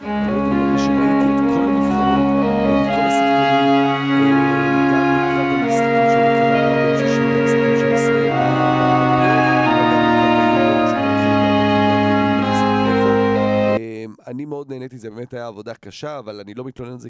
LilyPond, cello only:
\new Staff \with { instrumentName = "Cello" } { \clef bass \time 6/8 \key des \major \tempo 4. = 43 des,4. des,4. | des2. | des2. | c4. bes,4. |
aes,4. aes,4. | }